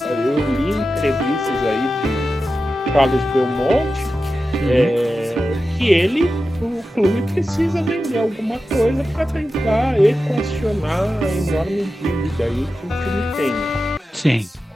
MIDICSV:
0, 0, Header, 1, 5, 480
1, 0, Start_track
1, 0, Key_signature, 1, "minor"
1, 0, Tempo, 834492
1, 932, Time_signature, 4, 2, 24, 8
1, 8038, End_track
2, 0, Start_track
2, 0, Title_t, "Clean electric guitar"
2, 0, Program_c, 0, 27
2, 213, Note_on_c, 0, 62, 84
2, 217, Note_on_c, 0, 67, 92
2, 223, Note_on_c, 0, 71, 93
2, 320, Note_off_c, 0, 62, 0
2, 322, Note_off_c, 0, 67, 0
2, 325, Note_off_c, 0, 71, 0
2, 692, Note_on_c, 0, 62, 84
2, 697, Note_on_c, 0, 67, 84
2, 701, Note_on_c, 0, 71, 80
2, 799, Note_off_c, 0, 62, 0
2, 802, Note_off_c, 0, 67, 0
2, 804, Note_off_c, 0, 71, 0
2, 840, Note_on_c, 0, 71, 68
2, 846, Note_on_c, 0, 67, 57
2, 850, Note_on_c, 0, 62, 50
2, 892, Note_off_c, 0, 71, 0
2, 895, Note_off_c, 0, 67, 0
2, 897, Note_off_c, 0, 62, 0
2, 1171, Note_on_c, 0, 62, 73
2, 1176, Note_on_c, 0, 67, 91
2, 1181, Note_on_c, 0, 72, 86
2, 1278, Note_off_c, 0, 62, 0
2, 1281, Note_off_c, 0, 67, 0
2, 1283, Note_off_c, 0, 72, 0
2, 1647, Note_on_c, 0, 62, 86
2, 1652, Note_on_c, 0, 67, 84
2, 1656, Note_on_c, 0, 72, 109
2, 1756, Note_off_c, 0, 62, 0
2, 1759, Note_off_c, 0, 67, 0
2, 1761, Note_off_c, 0, 72, 0
2, 2129, Note_on_c, 0, 62, 81
2, 2134, Note_on_c, 0, 67, 102
2, 2137, Note_on_c, 0, 72, 97
2, 2237, Note_off_c, 0, 62, 0
2, 2240, Note_off_c, 0, 67, 0
2, 2241, Note_off_c, 0, 72, 0
2, 2609, Note_on_c, 0, 62, 83
2, 2614, Note_on_c, 0, 67, 91
2, 2619, Note_on_c, 0, 72, 91
2, 2717, Note_off_c, 0, 62, 0
2, 2720, Note_off_c, 0, 67, 0
2, 2722, Note_off_c, 0, 72, 0
2, 2759, Note_on_c, 0, 72, 60
2, 2765, Note_on_c, 0, 67, 55
2, 2769, Note_on_c, 0, 62, 50
2, 2810, Note_off_c, 0, 72, 0
2, 2813, Note_off_c, 0, 67, 0
2, 2815, Note_off_c, 0, 62, 0
2, 3086, Note_on_c, 0, 62, 71
2, 3093, Note_on_c, 0, 67, 74
2, 3098, Note_on_c, 0, 71, 71
2, 3196, Note_off_c, 0, 62, 0
2, 3199, Note_off_c, 0, 67, 0
2, 3201, Note_off_c, 0, 71, 0
2, 3570, Note_on_c, 0, 62, 91
2, 3576, Note_on_c, 0, 67, 87
2, 3580, Note_on_c, 0, 71, 93
2, 3678, Note_off_c, 0, 62, 0
2, 3681, Note_off_c, 0, 67, 0
2, 3682, Note_off_c, 0, 71, 0
2, 4049, Note_on_c, 0, 62, 74
2, 4055, Note_on_c, 0, 67, 89
2, 4059, Note_on_c, 0, 71, 97
2, 4157, Note_off_c, 0, 62, 0
2, 4160, Note_off_c, 0, 67, 0
2, 4162, Note_off_c, 0, 71, 0
2, 4529, Note_on_c, 0, 62, 88
2, 4533, Note_on_c, 0, 67, 87
2, 4539, Note_on_c, 0, 71, 84
2, 4637, Note_off_c, 0, 62, 0
2, 4639, Note_off_c, 0, 67, 0
2, 4642, Note_off_c, 0, 71, 0
2, 4681, Note_on_c, 0, 71, 57
2, 4686, Note_on_c, 0, 67, 52
2, 4690, Note_on_c, 0, 62, 49
2, 4732, Note_off_c, 0, 71, 0
2, 4734, Note_off_c, 0, 67, 0
2, 4736, Note_off_c, 0, 62, 0
2, 5010, Note_on_c, 0, 62, 77
2, 5015, Note_on_c, 0, 67, 78
2, 5021, Note_on_c, 0, 72, 77
2, 5118, Note_off_c, 0, 62, 0
2, 5121, Note_off_c, 0, 67, 0
2, 5123, Note_off_c, 0, 72, 0
2, 5491, Note_on_c, 0, 62, 76
2, 5497, Note_on_c, 0, 67, 78
2, 5502, Note_on_c, 0, 72, 85
2, 5599, Note_off_c, 0, 62, 0
2, 5602, Note_off_c, 0, 67, 0
2, 5604, Note_off_c, 0, 72, 0
2, 5971, Note_on_c, 0, 62, 93
2, 5976, Note_on_c, 0, 67, 106
2, 5980, Note_on_c, 0, 72, 101
2, 6079, Note_off_c, 0, 62, 0
2, 6081, Note_off_c, 0, 67, 0
2, 6083, Note_off_c, 0, 72, 0
2, 6450, Note_on_c, 0, 62, 75
2, 6455, Note_on_c, 0, 67, 77
2, 6460, Note_on_c, 0, 72, 73
2, 6559, Note_off_c, 0, 62, 0
2, 6561, Note_off_c, 0, 67, 0
2, 6563, Note_off_c, 0, 72, 0
2, 6600, Note_on_c, 0, 72, 58
2, 6607, Note_on_c, 0, 67, 50
2, 6611, Note_on_c, 0, 62, 54
2, 6652, Note_off_c, 0, 72, 0
2, 6655, Note_off_c, 0, 67, 0
2, 6657, Note_off_c, 0, 62, 0
2, 6929, Note_on_c, 0, 62, 75
2, 6933, Note_on_c, 0, 67, 71
2, 6938, Note_on_c, 0, 71, 82
2, 7038, Note_off_c, 0, 62, 0
2, 7040, Note_off_c, 0, 67, 0
2, 7043, Note_off_c, 0, 71, 0
2, 8038, End_track
3, 0, Start_track
3, 0, Title_t, "Tenor saxophone"
3, 0, Program_c, 1, 66
3, 0, Note_on_c, 1, 64, 97
3, 186, Note_off_c, 1, 64, 0
3, 186, Note_on_c, 1, 64, 63
3, 218, Note_on_c, 1, 62, 81
3, 227, Note_off_c, 1, 64, 0
3, 453, Note_on_c, 1, 64, 98
3, 461, Note_off_c, 1, 62, 0
3, 699, Note_on_c, 1, 67, 113
3, 707, Note_off_c, 1, 64, 0
3, 1181, Note_on_c, 1, 69, 99
3, 1189, Note_off_c, 1, 67, 0
3, 1386, Note_off_c, 1, 69, 0
3, 1389, Note_on_c, 1, 69, 64
3, 1419, Note_on_c, 1, 67, 100
3, 1427, Note_off_c, 1, 69, 0
3, 2614, Note_off_c, 1, 67, 0
3, 7421, Note_on_c, 1, 59, 91
3, 7670, Note_on_c, 1, 62, 110
3, 7679, Note_off_c, 1, 59, 0
3, 8038, Note_off_c, 1, 62, 0
3, 8038, End_track
4, 0, Start_track
4, 0, Title_t, "Picked electric bass"
4, 0, Program_c, 2, 34
4, 222, Note_on_c, 2, 31, 89
4, 444, Note_off_c, 2, 31, 0
4, 460, Note_on_c, 2, 31, 84
4, 682, Note_off_c, 2, 31, 0
4, 1178, Note_on_c, 2, 38, 99
4, 1401, Note_off_c, 2, 38, 0
4, 1419, Note_on_c, 2, 38, 91
4, 1556, Note_off_c, 2, 38, 0
4, 1658, Note_on_c, 2, 35, 84
4, 1881, Note_off_c, 2, 35, 0
4, 2140, Note_on_c, 2, 36, 79
4, 2362, Note_off_c, 2, 36, 0
4, 2378, Note_on_c, 2, 38, 85
4, 2742, Note_off_c, 2, 38, 0
4, 3098, Note_on_c, 2, 40, 88
4, 3321, Note_off_c, 2, 40, 0
4, 3342, Note_on_c, 2, 42, 85
4, 3477, Note_off_c, 2, 42, 0
4, 3580, Note_on_c, 2, 40, 86
4, 3802, Note_off_c, 2, 40, 0
4, 4058, Note_on_c, 2, 43, 86
4, 4281, Note_off_c, 2, 43, 0
4, 4301, Note_on_c, 2, 43, 96
4, 4523, Note_off_c, 2, 43, 0
4, 5019, Note_on_c, 2, 38, 100
4, 5242, Note_off_c, 2, 38, 0
4, 5261, Note_on_c, 2, 38, 93
4, 5397, Note_off_c, 2, 38, 0
4, 5501, Note_on_c, 2, 38, 92
4, 5723, Note_off_c, 2, 38, 0
4, 5744, Note_on_c, 2, 50, 115
4, 5965, Note_off_c, 2, 50, 0
4, 5981, Note_on_c, 2, 38, 75
4, 6203, Note_off_c, 2, 38, 0
4, 6222, Note_on_c, 2, 33, 81
4, 6444, Note_off_c, 2, 33, 0
4, 6461, Note_on_c, 2, 38, 88
4, 6683, Note_off_c, 2, 38, 0
4, 6941, Note_on_c, 2, 28, 92
4, 7163, Note_off_c, 2, 28, 0
4, 7182, Note_on_c, 2, 30, 96
4, 7318, Note_off_c, 2, 30, 0
4, 7421, Note_on_c, 2, 28, 90
4, 7644, Note_off_c, 2, 28, 0
4, 7904, Note_on_c, 2, 31, 89
4, 8038, Note_off_c, 2, 31, 0
4, 8038, End_track
5, 0, Start_track
5, 0, Title_t, "Muted clean electric guitar strokes"
5, 1797, Note_on_c, 9, 29, 35
5, 1854, Note_off_c, 9, 29, 0
5, 3720, Note_on_c, 9, 29, 46
5, 3777, Note_off_c, 9, 29, 0
5, 5642, Note_on_c, 9, 29, 49
5, 5699, Note_off_c, 9, 29, 0
5, 8038, End_track
0, 0, End_of_file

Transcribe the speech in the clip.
Eu li entrevistas aí do Carlos Belmonte uhum. é, que ele, o clube precisa vender alguma coisa para tentar equacionar a enorme dívida aí que o time tem. Né? Sim.